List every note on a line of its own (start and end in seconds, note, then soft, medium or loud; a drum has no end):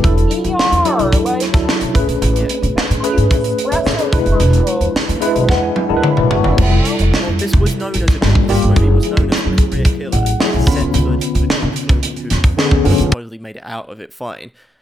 0.00 0.76 F#3 medium
0.00 0.77 D4 medium
0.00 0.77 E4 medium
0.00 0.16 G4 soft
0.00 0.16 B4 medium
0.00 kick loud
0.04 0.23 E1 loud
0.04 0.77 A4 medium
0.04 closed hi-hat medium
0.18 closed hi-hat soft
0.31 closed hi-hat medium
0.44 0.54 E2 medium
0.44 closed hi-hat soft
0.58 muted upright bass stroke soft
0.58 snare loud
0.71 0.81 E2 medium
0.71 closed hi-hat medium
0.85 1.46 F#3 medium
0.85 1.46 D4 medium
0.85 1.46 E4 medium
0.85 1.47 A4 medium
0.85 closed hi-hat medium
0.99 1.09 B1 medium
0.99 closed hi-hat soft
1.12 1.32 E2 medium
1.12 kick medium
1.12 closed hi-hat medium
1.26 closed hi-hat soft
1.40 snare soft
1.40 closed hi-hat medium
1.53 1.64 D2 medium
1.53 1.94 F#3 medium
1.53 1.94 D4 medium
1.53 1.95 E4 medium
1.53 1.95 A4 medium
1.53 kick loud
1.53 snare soft
1.53 closed hi-hat medium
1.69 snare loud
1.81 1.91 B1 medium
1.81 closed hi-hat soft
1.94 2.05 A1 medium
1.94 2.92 A3 medium
1.94 2.92 C#4 medium
1.94 2.92 G#4 medium
1.94 2.92 B4 medium
1.94 kick medium
1.94 closed hi-hat medium
2.08 2.21 A#1 medium
2.08 closed hi-hat soft
2.22 2.41 A1 loud
2.22 closed hi-hat medium
2.36 closed hi-hat soft
2.49 closed hi-hat medium
2.62 2.72 A2 medium
2.62 closed hi-hat soft
2.76 muted upright bass stroke soft
2.76 snare loud
2.90 3.00 A2 medium
2.90 closed hi-hat medium
3.03 3.64 A3 medium
3.03 3.65 C#4 medium
3.03 3.58 G#4 medium
3.03 3.59 B4 medium
3.03 closed hi-hat medium
3.17 3.27 G#2 medium
3.17 closed hi-hat soft
3.31 3.50 A2 medium
3.31 kick medium
3.31 closed hi-hat medium
3.44 closed hi-hat medium
3.58 closed hi-hat medium
3.72 3.81 E2 medium
3.72 3.84 C#5 medium
3.72 3.85 E5 medium
3.72 closed hi-hat medium
3.85 3.95 A2 medium
3.85 3.99 A4 medium
3.85 3.99 C#5 medium
3.85 snare loud
3.99 4.26 G#4 medium
3.99 4.12 B4 medium
3.99 closed hi-hat medium
4.12 4.22 E1 medium
4.12 5.10 G#3 medium
4.12 5.10 D4 medium
4.12 5.10 E4 medium
4.12 5.11 B4 medium
4.12 kick loud
4.12 closed hi-hat medium
4.26 4.36 F1 medium
4.26 closed hi-hat soft
4.40 4.59 E1 loud
4.40 closed hi-hat medium
4.53 closed hi-hat soft
4.67 closed hi-hat medium
4.80 4.90 E2 medium
4.80 closed hi-hat soft
4.94 muted upright bass stroke soft
4.94 snare loud
5.08 5.18 E2 medium
5.08 closed hi-hat soft
5.20 5.82 G#3 medium
5.20 5.83 D4 medium
5.20 5.83 E4 medium
5.20 5.83 B4 medium
5.20 5.47 E5 medium
5.20 closed hi-hat medium
5.35 5.45 B1 medium
5.35 closed hi-hat soft
5.49 5.68 E2 medium
5.49 5.62 F#5 medium
5.49 kick medium
5.49 snare medium
5.62 5.88 G#5 medium
5.76 high tom medium
5.89 6.00 D2 medium
5.89 6.50 G#3 medium
5.89 6.51 D4 medium
5.89 6.51 E4 medium
5.89 5.97 A#4 medium
5.89 6.02 A5 medium
5.96 6.54 B4 medium
6.02 6.16 C#5 medium
6.02 6.16 E5 medium
6.02 6.28 B5 medium
6.02 mid tom medium
6.16 6.27 B1 medium
6.16 6.30 D5 medium
6.16 6.30 F#5 medium
6.16 mid tom medium
6.30 6.41 G1 medium
6.30 6.42 E5 soft
6.30 6.44 G#5 medium
6.30 6.56 C#6 medium
6.30 floor tom medium
6.43 6.55 F#1 medium
6.43 6.70 C#5 soft
6.43 6.70 E5 medium
6.43 floor tom medium
6.57 6.78 F1 loud
6.57 7.55 G3 medium
6.57 7.55 E4 medium
6.57 7.55 F4 medium
6.57 7.56 A4 medium
6.57 kick loud
6.57 crash medium
6.85 closed hi-hat medium
6.99 7.09 F1 medium
6.99 closed hi-hat soft
7.14 snare loud
7.27 7.37 F2 medium
7.39 closed hi-hat medium
7.53 7.63 F1 medium
7.53 kick medium
7.53 closed hi-hat soft
7.66 closed hi-hat medium
7.80 closed hi-hat soft
7.94 8.14 A1 medium
7.94 closed hi-hat medium
8.08 kick loud
8.08 snare soft
8.08 closed hi-hat medium
8.21 8.32 G1 loud
8.21 8.46 G3 medium
8.21 8.46 A#3 medium
8.21 8.46 F4 medium
8.21 8.46 A4 medium
8.21 snare loud
8.35 8.45 A1 medium
8.35 kick medium
8.48 8.59 G#1 medium
8.48 8.73 G3 medium
8.48 8.73 A#3 medium
8.48 8.74 F4 medium
8.48 8.74 G4 medium
8.48 open hi-hat medium
8.62 8.76 G1 medium
8.62 closed hi-hat soft
8.75 8.96 F#1 loud
8.75 9.73 F#3 medium
8.75 9.74 A3 medium
8.75 9.74 E4 medium
8.75 9.74 G#4 medium
8.75 kick loud
8.75 closed hi-hat medium
9.03 closed hi-hat medium
9.17 9.27 F#1 medium
9.17 kick medium
9.17 closed hi-hat soft
9.31 muted upright bass stroke soft
9.31 snare loud
9.45 9.55 F#2 medium
9.58 kick medium
9.58 closed hi-hat medium
9.72 9.82 B1 medium
9.72 closed hi-hat soft
9.85 kick medium
9.85 closed hi-hat medium
10.12 10.32 A1 loud
10.12 10.38 F#5 medium
10.12 closed hi-hat medium
10.26 closed hi-hat medium
10.39 10.64 F#3 medium
10.39 10.64 A3 medium
10.39 10.65 E4 medium
10.39 10.65 G#4 medium
10.39 10.65 G#5 medium
10.39 snare loud
10.53 10.63 B1 medium
10.53 closed hi-hat soft
10.66 10.80 C#2 medium
10.66 11.64 D3 medium
10.66 11.64 B3 medium
10.66 11.65 C#4 medium
10.66 11.65 F4 medium
10.66 10.92 B5 medium
10.66 kick loud
10.66 open hi-hat medium
10.80 10.90 D2 medium
10.80 closed hi-hat soft
10.94 11.13 C#2 loud
10.94 closed hi-hat medium
11.21 closed hi-hat medium
11.35 11.45 C#2 medium
11.35 closed hi-hat soft
11.49 muted upright bass stroke soft
11.49 snare loud
11.62 11.72 C#3 loud
11.76 closed hi-hat medium
11.89 11.99 C#2 medium
11.89 kick medium
11.89 closed hi-hat soft
12.03 closed hi-hat loud
12.16 closed hi-hat soft
12.30 12.50 F2 loud
12.30 snare soft
12.30 closed hi-hat medium
12.44 kick medium
12.44 closed hi-hat medium
12.57 12.82 D3 medium
12.57 12.82 B3 medium
12.57 12.82 C#4 medium
12.57 12.83 G#4 medium
12.57 snare loud
12.71 12.81 D2 medium
12.71 kick medium
12.84 12.95 F#2 medium
12.84 13.09 D3 medium
12.84 13.09 B3 medium
12.84 13.09 C#4 medium
12.84 13.10 F4 medium
12.84 open hi-hat medium
12.98 13.09 F2 medium
12.98 closed hi-hat soft
13.11 13.15 D3 medium